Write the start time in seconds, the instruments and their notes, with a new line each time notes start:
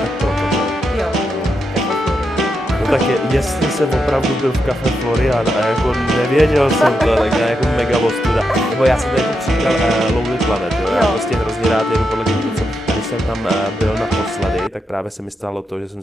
Already playing: steel-string acoustic guitar A2
0.04 tenor saxophone B3, steel-string acoustic guitar D4 F#4, muted upright bass stroke, ride
0.20 upright bass G1, steel-string acoustic guitar G2, tenor saxophone D4, kick, ride
0.37 ride
0.50 steel-string acoustic guitar G3 B3 D4 G4, snare, ride
0.67 steel-string acoustic guitar D4 G4, muted upright bass stroke, ride
0.81 upright bass D2, steel-string acoustic guitar D3, tenor saxophone B3, kick, snare, ride
0.97 tenor saxophone A3, ride
1.13 steel-string acoustic guitar G3 B3 D4 G4, tenor saxophone G3, snare, ride
1.28 tenor saxophone G3, steel-string acoustic guitar D4 G4, muted upright bass stroke, ride
1.44 upright bass G1, steel-string acoustic guitar G2, kick, ride
1.61 ride
1.76 steel-string acoustic guitar G3 B3 D4 G4, snare, ride
1.90 steel-string acoustic guitar D4 G4, tenor saxophone A4, muted upright bass stroke, ride
2.06 upright bass D2, steel-string acoustic guitar D3, kick, ride
2.23 tenor saxophone G#4, ride
2.37 steel-string acoustic guitar G3 B3 D4 G4, tenor saxophone G4, snare, ride
2.53 steel-string acoustic guitar D4 G4, tenor saxophone F#4, muted upright bass stroke, ride
2.67 upright bass G1, steel-string acoustic guitar G2, tenor saxophone E4, kick, ride
2.84 tenor saxophone D4, ride
2.98 steel-string acoustic guitar G3 B3 D4 G4, tenor saxophone B3, snare, ride
3.14 tenor saxophone A3, steel-string acoustic guitar D4 G4, muted upright bass stroke, ride
3.30 upright bass D2, steel-string acoustic guitar D3, tenor saxophone G3, kick, snare, ride
3.45 tenor saxophone F#3, ride
3.60 tenor saxophone E3, steel-string acoustic guitar G3 B3 D4 G4, snare, ride
3.76 tenor saxophone D3, steel-string acoustic guitar D4 G4, muted upright bass stroke, ride
3.91 upright bass D2, tenor saxophone D3, steel-string acoustic guitar D3, kick, ride
4.08 ride
4.23 steel-string acoustic guitar D3 A3 D4 F#4, snare, ride
4.38 steel-string acoustic guitar D4, muted upright bass stroke, ride
4.55 upright bass A1, steel-string acoustic guitar A2, kick, ride
4.71 ride
4.84 steel-string acoustic guitar D3 A3 D4 F#4, kick, snare, ride
4.99 steel-string acoustic guitar D4 F#4, muted upright bass stroke, ride
5.14 upright bass A1, steel-string acoustic guitar A2, kick, ride
5.32 ride
5.46 steel-string acoustic guitar E3 A3 C#4 E4, snare, ride
5.61 steel-string acoustic guitar C#4 E4, tenor saxophone A4, muted upright bass stroke, ride
5.76 upright bass E1, steel-string acoustic guitar E2, kick, snare, ride
5.92 tenor saxophone G4, ride
6.07 steel-string acoustic guitar E3 A3 C#4 E4, tenor saxophone G4, snare, ride
6.23 steel-string acoustic guitar C#4 E4, tenor saxophone F#4, muted upright bass stroke, ride
6.38 upright bass G1, steel-string acoustic guitar G2, tenor saxophone E4, kick, ride
6.54 tenor saxophone D4, ride
6.69 steel-string acoustic guitar G3 B3 D4 G4, tenor saxophone B3, snare, ride
6.84 tenor saxophone A3, steel-string acoustic guitar D4 G4, muted upright bass stroke, ride
7.00 upright bass D2, steel-string acoustic guitar B2, tenor saxophone G3, kick, ride
7.17 tenor saxophone F#3, ride
7.31 steel-string acoustic guitar C#3, tenor saxophone E3, snare, ride
7.47 tenor saxophone D3, muted upright bass stroke, ride
7.63 upright bass D2, steel-string acoustic guitar D3, tenor saxophone D3, kick, ride
7.79 ride
7.93 steel-string acoustic guitar D3 A3 D4 F#4, snare, ride
8.09 steel-string acoustic guitar D4 F#4, tenor saxophone B4, muted upright bass stroke, ride
8.24 upright bass G1, steel-string acoustic guitar G2, tenor saxophone A4, kick, snare, ride
8.41 tenor saxophone G4, ride
8.54 steel-string acoustic guitar G3 B3 D4 G4, tenor saxophone F#4, snare, ride
8.70 steel-string acoustic guitar D4 G4, tenor saxophone E4, muted upright bass stroke, ride
8.85 upright bass D2, steel-string acoustic guitar D3, tenor saxophone D4, kick, ride
9.01 tenor saxophone B3, ride
9.17 steel-string acoustic guitar D3 A3 D4 F#4, tenor saxophone A3, snare, ride
9.31 tenor saxophone F#3, muted upright bass stroke, ride
9.46 upright bass A1, steel-string acoustic guitar A2, tenor saxophone E3, kick, snare
9.58 snare
9.65 tenor saxophone E3, snare
9.77 steel-string acoustic guitar E3 A3 C#4 E4, kick, snare
9.89 steel-string acoustic guitar E4, snare
9.93 steel-string acoustic guitar C#4, muted upright bass stroke
10.00 snare
10.08 upright bass D2, steel-string acoustic guitar D3, kick, ride
10.24 tenor saxophone F4, muted upright bass stroke, ride
10.39 upright bass B1, steel-string acoustic guitar D3 A3 D4 F#4, tenor saxophone A4, snare, ride
10.54 steel-string acoustic guitar D4 F#4, tenor saxophone F4, muted upright bass stroke, ride
10.70 upright bass A1, steel-string acoustic guitar A2, tenor saxophone F4, kick, snare, ride
10.85 tenor saxophone A4, muted upright bass stroke, ride
11.01 upright bass C#2, steel-string acoustic guitar D3 A3 D4 F#4, tenor saxophone F4, snare, ride
11.16 steel-string acoustic guitar D4 F#4, tenor saxophone F4, muted upright bass stroke, ride
11.32 upright bass D2, steel-string acoustic guitar D3, tenor saxophone A4, kick, ride
11.47 tenor saxophone F4, muted upright bass stroke, ride
11.63 upright bass E2, steel-string acoustic guitar D3 A3 D4 F#4, tenor saxophone A4, snare, ride
11.79 steel-string acoustic guitar D4 F#4, ride
11.94 upright bass F#2, steel-string acoustic guitar A2, kick, ride
12.09 muted upright bass stroke, ride
12.26 upright bass G2, steel-string acoustic guitar D3 A3 D4 F#4, snare, ride
12.41 steel-string acoustic guitar D4 F#4, muted upright bass stroke, ride
12.57 upright bass A2, steel-string acoustic guitar D3, kick, ride
12.72 muted upright bass stroke, ride
12.87 upright bass C#2, steel-string acoustic guitar D3 A3 D4 F#4, snare, ride
13.02 steel-string acoustic guitar D4 F#4, muted upright bass stroke, ride
13.19 upright bass D2, steel-string acoustic guitar A2, kick, ride
13.34 muted upright bass stroke, ride
13.49 upright bass E2, steel-string acoustic guitar D3 A3 D4 F#4, snare, ride
13.64 steel-string acoustic guitar D4 F#4, muted upright bass stroke, ride
13.81 upright bass F#2, steel-string acoustic guitar D3, kick, ride
13.94 tenor saxophone F4, muted upright bass stroke, ride
14.10 upright bass E2, steel-string acoustic guitar D3 A3 D4 F#4, tenor saxophone A4, snare, ride
14.26 steel-string acoustic guitar D4 F#4, tenor saxophone F4, muted upright bass stroke, ride
14.42 upright bass D2, steel-string acoustic guitar A2, tenor saxophone F4, kick, ride
14.57 tenor saxophone A4, muted upright bass stroke, ride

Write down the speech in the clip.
tak proto teda. Jo, jo, tak kafe Florian, no. No tak je, jestli jsem opravdu byl v kafe Florian a jako nevěděl jsem to, tak dá jako mega vostuda. Nebo já jsem to jako přítel uh, Lonely Planet, jo? jo. Já prostě hrozně rád jedu podle těch mm-hmm. A když jsem tam uh, byl naposledy, tak právě se mi stalo to, že jsem